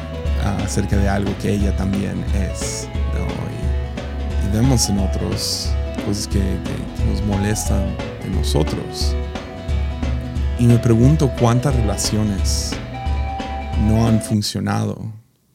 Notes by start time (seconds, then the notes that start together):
Already playing: D#2 E3 G#3 B3 E4 C#5
0.13 E3 G#3 B3 E4 B4, snare, ride
0.25 E2 B2 E3 G#3 B3 E4 C#5, kick, ride
0.47 E3 G#3 B3 E4 G#4, muted upright bass stroke, ride
0.59 C#2 E3 G#3 B3 E4, snare, ride
0.80 E3 G#3 B3 E4, ride
0.92 B1 E2 B2 E3 G#3 B3 E4, kick, ride
1.14 E3 G#3 B3 E4, ride
1.25 A1 E3 G#3 B3 E4, snare, ride
1.48 E3 G#3 B3 E4, ride
1.59 G#1 E2 B2 E3 G#3 B3 E4, kick, ride
1.81 E3 G#3 B3 E4, ride
1.93 E1 E3 G#3 B3 E4, snare, ride
2.15 E3 G#3 B3 E4, ride
2.27 A1 A2 E3 A3 C#4 E4, kick, ride
2.49 A3 C#4 E4 C#5, ride
2.60 B1 E3 A3 C#4 E4 A4, snare, ride
2.83 A3 C#4 E4 G#4, ride
2.94 C#2 A2 E3 A3 C#4 E4 C#5, kick, ride
3.16 A3 C#4 E4 A4, ride
3.28 A1 E3 A3 C#4 E4 G#4, snare, ride
3.49 A3 C#4 E4 F#4, ride
3.62 B1 B2 D#3 A3 B3 F#4, kick, ride
3.83 A3 B3 F#4, ride
3.96 C#2 D#3 A3 B3 F#4, snare, ride
4.18 A3 B3 F#4, snare, ride
4.30 D#2 B2 D#3 A3 B3 F#4, kick, ride
4.51 A3 B3 F#4, ride
4.63 F#2 D#3 A3 B3 F#4 G#5, kick, snare, ride
4.85 A3 B3 F#4 F#5, ride
4.97 E2 B2 E3 G#3 B3 E4 E5, kick, ride
5.18 E3 G#3 B3 E4 C#5, ride
5.31 F#2 E3 G#3 B3 E4 B4, snare, ride
5.52 E3 G#3 B3 E4 G#4, snare, ride
5.64 E2 G#2 B2 E3 G#3 B3 E4 F#4, kick, ride
5.86 E3 G#3 B3 E4, ride
5.97 C#2 E3 G#3 B3 E4, snare, ride
6.20 E3 G#3 B3 E4, ride
6.32 B1 E2 B2 E3 G#3 B3 E4, kick, ride
6.53 E3 G#3 B3 E4, ride
6.65 F#1 E3 G#3 B3 E4, snare, ride
6.88 E3 G#3 B3 E4, ride
6.99 G#1 E2 B2 E3 G#3 B3 E4, kick, ride
7.21 E3 G#3 B3 E4, ride
7.31 E1 E3 G#3 B3 E4 G#5, snare, ride
7.53 G#3 B3 E4 F#5, ride
7.57 E3
7.65 B1 B2 D#3 A3 B3 F#4 D5, kick, ride
7.87 A3 B3 F#4 C#5, ride
7.99 A1 D#3 A3 B3 F#4 B4, snare, ride
8.20 A3 B3 F#4 G#4, muted upright bass stroke, ride
8.33 C#2 B2 D#3 A3 B3 F#4, kick, ride
8.54 A3 B3 D4 F#4, ride
8.66 D#2 D#3 A3 B3 F#4, snare, ride
8.89 A3 B3 F#4, ride
9.00 E2 B2 E3 G#3 B3 E4, kick, ride
9.22 E3 G#3 B3 E4, ride
9.35 F#2 E3 G#3 B3 E4, snare, ride
9.56 E3 G#3 B3 E4, snare, ride
9.68 E2 G#2 B2 E3 G#3 B3 E4, kick, ride
9.90 E3 G#3 B3 E4, ride
10.02 B2 E3 G#3 B3 E4, kick, snare, ride
10.23 E3 G#3 B3 E4, ride
10.35 E2 B2 E3 G#3 B3 E4, kick, ride
10.56 E3 G#3 B3 E4, ride
10.69 D#2 E3 G#3 B3 E4 E5, snare, ride
10.90 E3 G#3 B3 E4, snare, ride
11.02 C#2 E2 B2 E3 G#3 B3 E4, kick, ride
11.25 E3 G#3 B3 E4, ride
11.36 B1 E3 G#3 B3 E4 D5, snare, ride
11.58 E3 G#3 B3 E4 B4, ride
11.70 G#1 E2 B2 E3 G#3 B3 E4 G4, kick, ride
11.92 E3 G#3 B3 E4, ride
12.03 E1 E3 G#3 B3 E4, snare, ride
12.26 E3 G#3 B3 E4, ride
12.38 G#1 E2 B2 E3 G#3 B3 E4, kick, ride
12.59 E3 G#3 B3 E4, ride
12.72 B1 E3 G#3 B3 E4, snare, ride
12.94 E3 G#3 B3 E4 G5, ride
13.05 A1 A2 E3 A3 C#4 E4 B5, kick, ride
13.17 G5
13.27 A3 C#4 E4 G5, muted upright bass stroke, ride
13.39 C#2 E3 A3 C#4 E4 B5, snare, ride
13.50 G5
13.61 A3 C#4 E4 G5, ride
13.72 D#2 A2 E3 A3 C#4 E4 B5, kick, ride
13.86 G5
13.94 A3 C#4 E4 E5, ride
14.06 E2 E3 A3 C#4 E4, snare, ride
14.28 A3 C#4 E4, muted upright bass stroke, ride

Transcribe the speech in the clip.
acerca de algo que ella también es. ¿no? Y, y vemos en otros cosas que, que, nos molestan de nosotros. Y me pregunto cuántas relaciones no han funcionado